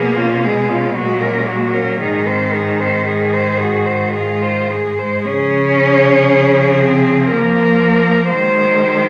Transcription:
0.00 0.85 B2 medium
0.00 0.46 A#3 medium
0.00 0.18 B3 medium
0.00 0.18 G#4 soft
0.17 0.44 C#4 soft
0.17 0.46 F4 medium
0.42 0.98 G#3 medium
0.42 0.70 B3 soft
0.42 0.71 G#4 soft
0.68 0.94 C#4 soft
0.68 0.95 F4 soft
0.95 1.89 A#2 medium
0.95 1.06 F#3 medium
0.95 1.23 A#3 soft
0.95 1.23 F#4 soft
1.05 1.15 G#3 medium
1.14 1.22 F#3 medium
1.21 1.32 G#3 medium
1.21 1.49 C#4 soft
1.21 1.49 A#4 soft
1.30 1.40 F#3 medium
1.39 1.49 G#3 medium
1.47 1.57 F#3 medium
1.47 1.74 A#3 soft
1.47 1.75 F#4 soft
1.56 1.65 G#3 soft
1.64 2.01 F#3 medium
1.73 1.98 C#4 soft
1.73 2.00 A#4 soft
1.99 2.96 G#2 soft
1.99 4.68 D#3 medium
1.99 2.27 D#4 soft
1.99 2.29 G#4 soft
2.26 2.54 C4 soft
2.26 2.56 C5 soft
2.53 2.81 D#4 soft
2.53 2.81 G#4 soft
2.79 3.05 C4 soft
2.79 3.06 C5 soft
3.06 4.03 G#2 medium
3.06 3.61 G#4 medium
3.06 3.35 G#4 soft
3.33 3.60 C5 soft
3.58 4.16 F#4 soft
3.58 3.88 G#4 soft
3.86 4.13 C5 soft
4.14 5.16 G#2 soft
4.14 4.70 F4 medium
4.14 4.44 G#4 soft
4.42 4.72 C5 soft
4.70 5.27 G#3 medium
4.70 5.00 G#4 soft
4.99 5.25 C5 soft
5.25 7.33 C#3 medium
5.25 8.27 F3 medium
5.25 6.81 C#4 medium
5.25 7.26 G#4 medium
6.79 7.32 C4 medium
7.31 8.33 F3 medium
7.31 8.31 A#3 medium
7.31 8.28 A#4 medium
8.29 9.09 D#3 medium
8.29 9.09 F#3 medium
8.29 9.09 G#3 medium
8.29 9.09 C5 medium

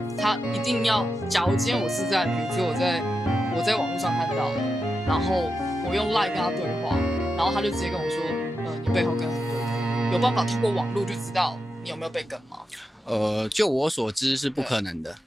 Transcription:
0.00 8.83 C#3 medium
0.00 1.43 A#3 medium
0.00 1.45 G#4 medium
0.18 0.53 C#4 medium
0.18 0.30 D#5 medium
0.43 0.68 A#2 medium
0.43 1.17 C#5 loud
0.43 frame drum soft
0.70 1.17 A#2 medium
0.70 0.88 A#4 medium
0.96 1.13 A#3 medium
0.96 frame drum medium
1.21 1.33 F2 medium
1.21 1.39 G4 medium
1.46 1.70 A#2 loud
1.46 1.64 C#4 medium
1.46 8.83 F4 medium
1.46 5.04 C5 medium
1.46 frame drum medium
1.72 1.90 F4 medium
1.72 2.27 D#5 loud
1.98 2.33 C#4 medium
2.24 2.47 A#2 loud
2.24 2.77 F5 loud
2.24 frame drum medium
2.49 2.97 A#2 medium
2.49 2.67 G#4 medium
2.49 frame drum soft
2.74 2.92 C4 medium
2.74 3.26 G#5 loud
2.74 frame drum medium
3.00 3.13 G#2 loud
3.00 3.17 G#4 medium
3.26 3.50 A#2 loud
3.26 3.43 C#4 loud
3.26 3.55 G5 loud
3.26 frame drum medium
3.51 3.69 F4 medium
3.51 4.05 F5 loud
3.51 frame drum soft
3.77 4.12 C#4 medium
4.03 4.27 A#2 loud
4.03 4.34 G#5 loud
4.03 frame drum medium
4.29 4.77 A#2 medium
4.29 4.47 G#4 medium
4.29 4.60 C#5 loud
4.29 frame drum soft
4.55 4.73 C4 medium
4.55 4.85 D#5 loud
4.55 frame drum soft
4.81 4.93 G#2 loud
4.81 4.99 G#4 medium
4.81 5.11 F5 medium
5.07 5.31 D#2 loud
5.07 8.83 G3 medium
5.07 5.25 C#4 loud
5.07 5.89 G5 loud
5.07 frame drum medium
5.33 5.51 F4 medium
5.59 5.94 C#4 medium
5.84 6.09 D#2 medium
5.84 6.41 F5 loud
5.84 frame drum medium
6.12 6.60 D#3 loud
6.12 6.29 A#4 medium
6.12 frame drum soft
6.37 6.55 A#3 medium
6.37 6.93 D#5 medium
6.37 frame drum soft
6.64 6.77 A#2 medium
6.64 6.82 G4 medium
6.90 7.16 D#2 loud
6.90 7.09 C#4 loud
6.90 7.18 C#5 loud
6.90 frame drum medium
7.17 7.36 F4 medium
7.17 7.44 C#5 loud
7.17 frame drum soft
7.45 7.82 C#4 medium
7.45 7.71 C5 medium
7.45 frame drum soft
7.72 7.98 D#2 medium
7.72 8.53 A#4 medium
7.72 frame drum medium
8.00 8.54 D#3 loud
8.00 8.19 A#4 medium
8.28 8.48 A#3 medium
8.28 frame drum medium
8.57 8.71 A#2 medium
8.57 8.77 G4 medium
8.86 12.12 A#2 loud
8.86 12.12 C#3 medium
8.86 12.12 A#3 medium
8.86 12.11 G#4 medium
8.86 12.10 A#4 medium
8.86 frame drum medium
8.91 12.15 C#4 medium
8.91 12.19 F4 medium
8.99 12.23 A#4 medium

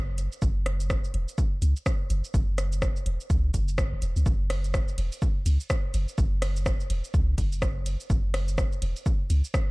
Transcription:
0.00 0.28 F#1 loud
0.18 closed hi-hat medium
0.18 shaker soft
0.32 shaker soft
0.42 1.00 F#1 loud
0.42 kick loud
0.42 shaker medium
0.66 cross-stick medium
0.66 closed hi-hat medium
0.80 closed hi-hat soft
0.80 shaker soft
0.90 kick loud
0.90 cross-stick medium
0.90 shaker medium
1.04 shaker soft
1.14 1.26 E1 medium
1.14 closed hi-hat medium
1.28 shaker soft
1.38 kick loud
1.38 shaker medium
1.62 1.74 C#2 medium
1.62 closed hi-hat medium
1.62 shaker medium
1.76 shaker soft
1.86 kick loud
1.86 cross-stick medium
1.86 shaker medium
2.10 2.22 F#1 medium
2.10 closed hi-hat medium
2.10 shaker soft
2.24 shaker soft
2.34 2.92 F#1 loud
2.34 kick loud
2.34 shaker medium
2.58 cross-stick medium
2.58 closed hi-hat medium
2.58 shaker soft
2.72 closed hi-hat soft
2.72 shaker soft
2.82 kick loud
2.82 cross-stick loud
2.82 shaker medium
2.96 shaker soft
3.06 3.18 E1 medium
3.06 closed hi-hat medium
3.20 shaker soft
3.30 3.50 C#2 medium
3.30 kick loud
3.30 shaker medium
3.54 3.92 F#1 loud
3.54 kick medium
3.54 closed hi-hat medium
3.54 shaker medium
3.68 shaker soft
3.78 kick loud
3.78 cross-stick loud
3.78 shaker medium
3.92 4.00 F#1 medium
4.02 4.14 E1 medium
4.02 closed hi-hat medium
4.02 shaker soft
4.16 4.24 C#2 medium
4.16 shaker soft
4.26 4.84 F#1 medium
4.26 kick loud
4.26 shaker medium
4.50 cross-stick medium
4.50 closed hi-hat loud
4.50 ride medium
4.64 closed hi-hat soft
4.64 shaker soft
4.74 kick loud
4.74 cross-stick loud
4.74 shaker medium
4.88 shaker soft
4.98 5.10 E1 medium
4.98 closed hi-hat medium
4.98 ride medium
5.12 ride soft
5.12 shaker soft
5.22 kick loud
5.22 shaker medium
5.46 5.58 C#2 medium
5.46 closed hi-hat medium
5.46 ride medium
5.46 shaker medium
5.60 shaker soft
5.70 kick loud
5.70 cross-stick loud
5.70 shaker medium
5.94 6.06 F#1 medium
5.94 closed hi-hat loud
5.94 ride medium
5.94 shaker soft
6.08 shaker soft
6.18 6.76 F#1 medium
6.18 kick loud
6.18 shaker medium
6.42 cross-stick medium
6.42 closed hi-hat loud
6.42 ride medium
6.56 closed hi-hat soft
6.56 shaker soft
6.66 kick loud
6.66 cross-stick loud
6.66 shaker medium
6.80 shaker soft
6.90 7.02 E1 medium
6.90 closed hi-hat loud
6.90 ride medium
7.04 shaker soft
7.14 7.34 C#2 medium
7.14 kick loud
7.14 shaker medium
7.38 7.96 F#1 loud
7.38 kick medium
7.38 closed hi-hat loud
7.38 ride medium
7.38 shaker soft
7.52 ride soft
7.52 shaker soft
7.62 kick loud
7.62 cross-stick loud
7.62 shaker medium
7.86 closed hi-hat loud
7.86 ride medium
7.86 shaker soft
8.00 shaker soft
8.10 8.68 F#1 loud
8.10 kick loud
8.10 shaker medium
8.34 cross-stick medium
8.34 closed hi-hat loud
8.34 ride medium
8.48 closed hi-hat soft
8.48 shaker soft
8.58 kick loud
8.58 cross-stick loud
8.58 shaker medium
8.72 shaker soft
8.82 8.94 E1 medium
8.82 closed hi-hat loud
8.82 ride medium
8.96 ride soft
8.96 shaker soft
9.06 kick loud
9.06 shaker medium
9.30 9.42 C#2 medium
9.30 closed hi-hat loud
9.30 ride medium
9.30 shaker soft
9.44 shaker soft
9.54 kick loud
9.54 cross-stick medium
9.54 shaker medium

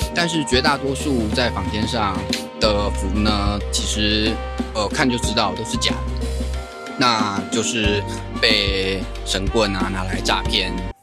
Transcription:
0.00 0.48 D#2 medium
0.00 2.29 A#3 medium
0.00 0.02 C4 medium
0.00 7.85 C4 medium
0.00 2.26 C4 medium
0.00 0.04 D#4 medium
0.00 2.27 D#4 medium
0.00 0.05 G4 medium
0.00 1.98 G4 medium
0.00 0.16 A#4 medium
0.00 0.99 A#4 medium
0.00 0.67 C5 medium
0.00 0.64 D#5 loud
0.00 kick loud
0.00 ride medium
0.05 2.28 G4 medium
0.21 0.49 A#4 medium
0.34 ride medium
0.52 2.27 D#2 loud
0.52 0.82 G4 medium
0.67 0.86 C5 medium
0.67 snare loud
0.67 ride medium
0.85 snare soft
0.99 1.94 A#4 medium
0.99 snare soft
0.99 open hi-hat medium
1.18 snare soft
1.32 2.50 A#4 loud
1.32 snare loud
1.32 ride medium
1.65 snare medium
1.65 ride medium
1.82 snare medium
1.82 ride medium
1.98 2.60 G4 medium
2.15 snare medium
2.15 ride medium
2.29 2.58 A#3 medium
2.29 2.59 C4 medium
2.29 2.59 D#4 medium
2.29 2.60 G4 medium
2.29 snare loud
2.29 ride medium
2.62 5.71 C2 loud
2.62 4.87 A#3 medium
2.62 4.88 C4 medium
2.62 4.88 D#4 medium
2.62 3.08 A#4 loud
2.62 3.25 D#5 loud
2.62 kick loud
2.62 ride medium
2.66 4.89 G4 medium
2.95 ride medium
3.13 3.56 D5 medium
3.13 snare soft
3.28 3.47 C5 medium
3.28 snare loud
3.28 ride medium
3.46 kick medium
3.60 4.55 A#4 medium
3.60 ride medium
3.78 snare soft
3.93 ride medium
4.11 ride soft
4.26 4.71 G4 loud
4.26 snare loud
4.26 ride medium
4.58 5.21 G4 medium
4.58 snare loud
4.58 ride medium
4.90 5.20 A#3 medium
4.90 5.20 C4 medium
4.90 5.21 D#4 medium
4.90 5.21 G4 medium
4.90 snare medium
4.90 ride medium
5.09 5.37 A#4 medium
5.23 6.83 A#3 medium
5.23 6.84 C4 medium
5.23 6.84 D#4 medium
5.23 5.86 D#5 loud
5.23 kick loud
5.23 ride medium
5.27 6.85 G4 medium
5.41 5.70 A#4 medium
5.56 ride medium
5.74 6.54 C2 medium
5.74 6.03 C5 medium
5.89 6.08 C5 medium
5.89 snare loud
5.89 ride medium
6.07 snare soft
6.21 7.16 A#4 medium
6.21 snare soft
6.21 open hi-hat medium
6.40 snare soft
6.53 7.72 F5 loud
6.53 ride medium
6.72 ride soft
6.86 7.48 A#3 medium
6.86 7.48 C4 medium
6.86 7.48 D#4 medium
6.86 7.49 G4 medium
6.86 ride medium
7.19 7.81 G4 medium
7.19 snare loud
7.19 ride medium
7.36 snare loud
7.36 ride medium
7.51 7.76 A#3 medium
7.51 7.76 C4 medium
7.51 7.76 D#4 medium
7.51 7.77 G4 loud
7.51 snare loud
7.51 ride medium
7.83 10.92 G1 medium
7.83 10.08 G3 medium
7.83 10.09 A#3 medium
7.83 10.10 D4 medium
7.83 10.92 F4 medium
7.83 8.29 A#4 loud
7.83 8.46 D5 loud
7.83 kick loud
7.83 ride medium
7.87 10.10 F4 medium
8.17 ride medium
8.34 8.78 D5 medium
8.34 snare soft
8.49 8.69 A#4 medium
8.49 snare loud
8.49 ride medium
8.67 kick loud
8.83 9.77 G4 medium
8.83 ride medium
9.01 snare soft
9.15 ride medium
9.32 ride soft
9.47 9.92 G4 loud
9.47 kick medium
9.47 ride medium
9.80 10.42 F4 medium
9.80 snare loud
9.80 ride medium
10.12 10.41 G3 medium
10.12 10.42 A#3 medium
10.12 10.42 D4 medium
10.12 10.42 F4 medium
10.12 snare medium
10.12 ride medium
10.31 10.59 A#4 loud
10.43 10.92 G3 medium
10.43 10.92 A#3 medium
10.43 10.92 D4 medium
10.43 10.92 D5 loud
10.43 kick loud
10.43 ride loud
10.48 10.92 F4 medium
10.62 10.91 A#4 medium
10.78 ride medium

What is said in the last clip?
但是绝大多数在坊间上的符呢，其实呃看就知道都是假的，那就是被神棍啊拿来诈骗。